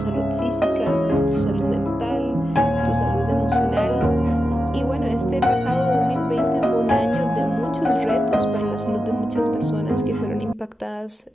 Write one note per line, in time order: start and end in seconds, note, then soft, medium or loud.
0.00 1.09 C#2 medium
0.00 0.29 G#2 soft
0.00 0.60 G#4 medium
0.00 0.63 E5 loud
0.14 0.54 C#4 medium
0.39 0.78 E4 medium
0.62 1.03 C#4 medium
0.62 0.86 F#4 medium
0.62 0.88 D#5 loud
0.86 1.27 E3 medium
0.86 1.10 E4 medium
0.86 1.12 C#5 medium
1.10 2.54 C#2 medium
1.10 1.59 C#4 medium
1.10 2.32 G#4 medium
1.36 1.76 G#2 medium
1.61 2.00 C#4 medium
1.86 2.24 E4 medium
2.10 2.48 C#4 medium
2.35 2.59 E3 medium
2.56 3.97 D#1 medium
2.56 3.98 D#2 medium
2.56 3.49 C#5 loud
2.56 3.52 G#5 loud
2.83 3.21 A#2 medium
3.05 3.44 A#3 medium
3.29 3.68 C#4 medium
3.52 3.92 A#3 medium
3.52 3.76 A#4 medium
3.52 3.77 F#5 medium
3.77 4.17 F#3 medium
3.77 3.90 D#5 loud
3.89 4.02 B4 medium
4.01 5.40 D#1 medium
4.01 5.40 D#2 medium
4.01 4.72 C#4 medium
4.01 5.19 A#4 medium
4.27 4.64 A#2 medium
4.51 4.88 A#3 medium
4.74 5.11 C#4 medium
4.98 5.35 A#3 medium
5.21 5.44 F#3 medium
5.42 6.85 A#1 medium
5.42 6.86 A#2 medium
5.42 6.35 A#4 loud
5.42 6.38 F#5 loud
5.68 6.06 E3 medium
5.92 6.30 C#4 medium
6.15 6.54 E4 medium
6.38 6.80 C#4 medium
6.38 6.63 A#4 medium
6.38 6.64 E5 medium
6.63 7.05 A#3 medium
6.63 6.88 F#4 medium
6.63 6.89 D#5 medium
6.89 8.31 A#1 medium
6.89 8.31 A#2 medium
6.89 7.83 C#5 loud
6.89 7.86 G#5 loud
7.14 7.53 E3 medium
7.38 7.77 C#4 medium
7.63 8.01 E4 medium
7.85 8.25 C#4 medium
7.85 8.09 A#4 medium
7.85 8.10 F#5 medium
8.09 8.35 A#3 medium
8.09 8.33 G#4 medium
8.09 8.34 E5 medium
8.33 9.86 G#1 medium
8.33 9.86 G#2 medium
8.33 9.32 G#4 medium
8.33 9.35 D#5 loud
8.60 9.00 G#3 soft
8.86 9.26 A#3 medium
9.10 9.52 B3 medium
9.35 9.80 A#3 medium
9.35 9.87 D#4 medium
9.35 9.90 A#4 medium
9.62 10.07 D#3 soft
9.89 10.53 G#1 medium
9.89 10.53 G#2 medium
9.89 10.53 B3 medium
9.89 10.53 G#4 medium
10.19 10.53 G#3 soft
10.46 10.53 A#3 soft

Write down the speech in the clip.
salud física, tu salud mental, tu salud emocional y bueno, este pasado 2020 fue un año de muchos retos para la salud de muchas personas que fueron impactadas